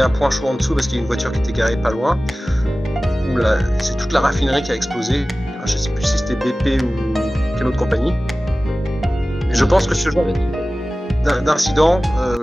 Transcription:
Already playing: G#1 G#3 D#4 G4 A#4 C5, downlifter
0.03 G#3, kick
0.22 G4
0.41 A#4
0.59 C2 G4, kick
0.78 C4, finger snap
0.98 G4
1.14 G#3 C4 D#4 G4 A#4
1.19 D#5
1.35 G4, kick
1.54 A#1 G#3
1.73 G4
1.91 A#4
2.10 C2 G4
2.28 C4, finger snap
2.47 A#1 G4, kick
2.64 G1 G#3 C4 D#4 G4 A#4
2.69 D5
2.85 G4
2.96 F5
3.02 F#1 F#3 C#4 F4 G#4 D#5, kick
3.06 A#4
3.23 F4
3.41 G#4, kick
3.60 G#1 F4, kick
3.79 A#3, finger snap
3.98 F4
4.14 F3 F#3 A#3 C#4 G#4
4.20 A#4
4.35 F4, kick
4.53 A#1 F#3 F5
4.73 F4
4.91 G#4 F#5
5.10 A#1, kick
5.29 A#3, finger snap
5.47 F4
5.64 G#1 G#3 D#4 G4 A#4
5.69 C5
5.85 G4
6.03 G#3 D5, kick
6.23 G4
6.41 A#4 C5
6.60 C2 G4, kick
6.79 C4, finger snap
6.97 G4
7.14 G#3 C4 D#4 G4 A#4 D#5
7.19 C#5
7.26 D#5
7.35 G4, kick
7.54 A#1 G#3
7.73 C2 G4
7.91 A#4, kick
8.10 A#1 G4
8.28 C4, finger snap
8.47 G#1 G4, kick
8.65 G1 G#3 C4 D#4 G4 A#4
8.69 C5
8.85 G4
9.02 F#1 F#3 C#4 F4 G#4 A#4 F5, kick
9.07 A#4
9.23 F4
9.41 G#4, kick
9.60 G#1 F4, kick
9.79 A#3, finger snap
9.97 F4
10.14 F#3 A#3 C#4 F4 G#4
10.19 A#4
10.35 F4, kick
10.53 A#1 F#3 D#5
10.72 F4
10.91 G#4
11.10 A#1 F4, kick
11.28 A#3, finger snap
11.47 F4
11.64 G#1 G3 G#3 A#3 C4 D#4 A#4 G5
11.69 C5
11.85 G4
12.03 G#3 G#5, kick, closed hi-hat
12.22 G4

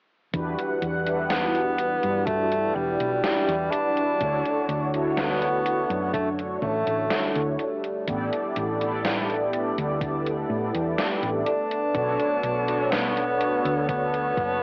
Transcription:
0.33 E2 E3 G3 D4 E4 F#4 G4 B4 F#5, kick, closed hi-hat
0.58 closed hi-hat
0.82 E2, closed hi-hat
1.05 D4 E4 F#4 G4 B4, closed hi-hat
1.30 B3, snare, closed hi-hat
1.55 closed hi-hat
1.78 closed hi-hat
2.03 G2, closed hi-hat
2.26 A3 E4, kick, closed hi-hat
2.52 closed hi-hat
2.75 E1 G3
3.00 B1, closed hi-hat
3.24 snare, closed hi-hat
3.48 E2, closed hi-hat
3.71 D4, closed hi-hat
3.97 closed hi-hat
4.20 D2 D3 A3 D4 E4 F#4 A4 C#5, kick, closed hi-hat
4.45 closed hi-hat
4.68 D2, closed hi-hat
4.93 D4 E4 F#4 A4 C#5, closed hi-hat
5.17 B3, snare, closed hi-hat
5.42 closed hi-hat
5.66 closed hi-hat
5.90 F#2, closed hi-hat
6.14 A3, kick, closed hi-hat
6.39 closed hi-hat
6.62 A1 A3, kick
6.87 A1, closed hi-hat
7.11 snare, closed hi-hat
7.36 D2, closed hi-hat
7.59 G3 D4, closed hi-hat
7.84 closed hi-hat
8.07 A1 B3 E4 G4 A4 D5, kick, closed hi-hat
8.33 closed hi-hat
8.56 A1, closed hi-hat
8.79 B3 E4 G4 A4 D5, closed hi-hat
9.04 snare, closed hi-hat
9.30 closed hi-hat
9.53 closed hi-hat
9.78 D2, closed hi-hat
10.01 kick, closed hi-hat
10.26 closed hi-hat
10.50 A2
10.74 E2, closed hi-hat
10.98 snare, closed hi-hat
11.23 A1, closed hi-hat
11.46 B3 D4, closed hi-hat
11.72 closed hi-hat
11.94 B1 B3 D4 F#4 A4 C#5, kick, closed hi-hat
12.20 closed hi-hat
12.44 B1, closed hi-hat
12.66 B3 D4 F#4 A4 C#5, closed hi-hat
12.91 B3, snare, closed hi-hat
13.17 closed hi-hat
13.41 closed hi-hat
13.65 D2, closed hi-hat
13.89 B3, kick, closed hi-hat
14.14 closed hi-hat
14.37 F#1, kick, closed hi-hat

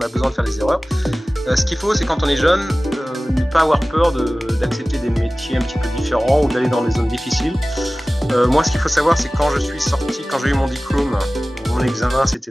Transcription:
Already playing: D4
0.01 finger snap, open hi-hat
0.16 A1 A4
0.24 finger snap, snare
0.38 A1
0.46 G4, open hi-hat
0.60 D4 E4 G4 C5 G5, closed hi-hat
0.68 closed hi-hat
0.83 finger snap, closed hi-hat
0.91 F#4, kick, open hi-hat
1.05 A2 D4 E4 G4 B4, closed hi-hat
1.13 E4, snare
1.28 G1, closed hi-hat
1.36 A4, open hi-hat
1.50 A1
1.58 C5, kick, closed hi-hat
1.72 closed hi-hat
1.80 open hi-hat
1.95 A1 C5
2.03 finger snap, snare
2.17 A1
2.25 B4, open hi-hat
2.39 D4 E4 G4 C5, kick, closed hi-hat
2.47 closed hi-hat
2.62 closed hi-hat
2.70 A4, kick, open hi-hat
2.84 D4 E4 G4 B4, closed hi-hat
2.92 G4, snare
3.07 closed hi-hat
3.15 E4 C5, open hi-hat
3.29 A1
3.37 D5, kick, closed hi-hat
3.44 A5
3.51 B4, closed hi-hat
3.59 F#5, finger snap, open hi-hat
3.74 A1 D5
3.82 finger snap, snare
3.96 A1
4.04 B4, open hi-hat
4.19 D4 E4 F#4 A4, closed hi-hat
4.27 closed hi-hat
4.41 finger snap, closed hi-hat
4.49 B4, kick, open hi-hat
4.63 A2 D4 E4 F#4 A4, closed hi-hat
4.71 A4, snare
4.86 A1, closed hi-hat
4.94 D5, open hi-hat
5.08 A1
5.16 E5, kick, closed hi-hat
5.31 closed hi-hat
5.39 open hi-hat
5.53 A1 E5
5.61 finger snap, snare
5.75 A1
5.83 D5, open hi-hat
5.98 D4 E4 F#4 A4, kick, closed hi-hat
6.06 closed hi-hat
6.20 closed hi-hat
6.28 F#5, kick, open hi-hat
6.42 A1 D4 E4 F#4 A4, closed hi-hat
6.50 A5, snare
6.65 A2, closed hi-hat
6.73 D4 F#4 G4 B4 B5, open hi-hat
6.87 A1 D5
6.95 F#5, kick, closed hi-hat, tambourine
7.10 closed hi-hat, tambourine
7.15 B5, finger snap, open hi-hat, tambourine
7.32 A1 F#5, tambourine
7.40 finger snap, snare, tambourine
7.54 A1, tambourine
7.62 E5, open hi-hat, tambourine
7.77 D4 F#4 G4 B4, closed hi-hat, tambourine
7.85 closed hi-hat, tambourine
7.99 finger snap, closed hi-hat, tambourine
8.07 D5, kick, open hi-hat, tambourine
8.21 A2 D4 F#4 G4 A4, closed hi-hat, tambourine
8.30 C5, snare, tambourine
8.43 G1, closed hi-hat, tambourine
8.52 F#5, open hi-hat, tambourine
8.66 A1, tambourine
8.74 D5, kick, closed hi-hat, tambourine
8.89 closed hi-hat, tambourine
8.97 open hi-hat, tambourine
9.11 A1 D5, tambourine
9.19 finger snap, snare, tambourine
9.33 A1, tambourine
9.41 B4, open hi-hat, tambourine
9.56 D4 F#4 G4 B4, kick, closed hi-hat, tambourine
9.64 closed hi-hat, tambourine
9.78 closed hi-hat, tambourine
9.86 B4, kick, open hi-hat, tambourine
10.01 D4 F#4 G4 A4, closed hi-hat, tambourine
10.09 A4, snare, tambourine
10.23 closed hi-hat, tambourine
10.31 A4 D5, open hi-hat, tambourine
10.45 A1, tambourine
10.53 C5, kick, closed hi-hat, tambourine
10.59 C6
10.67 closed hi-hat, tambourine
10.76 finger snap, open hi-hat, tambourine
10.90 A1 C5, tambourine
10.98 finger snap, snare, tambourine
11.13 A1, tambourine
11.20 B4 E5, open hi-hat, tambourine
11.35 C4 G4 A4 B4, closed hi-hat, tambourine
11.43 closed hi-hat, tambourine
11.57 finger snap, closed hi-hat, tambourine
11.65 A4, kick, open hi-hat, tambourine
11.80 A2 C4 G4 A4 B4, closed hi-hat, tambourine
11.87 G4, snare, tambourine
12.02 G1, closed hi-hat, tambourine
12.10 C5, open hi-hat, tambourine
12.24 A1, tambourine

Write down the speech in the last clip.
a besoin de faire les erreurs. Euh, ce qu'il faut, c'est quand on est jeune, euh, ne pas avoir peur d'accepter des métiers un petit peu différents ou d'aller dans des zones difficiles. Euh, moi, ce qu'il faut savoir, c'est quand je suis sorti, quand j'ai eu mon diplôme, donc mon examen, c'était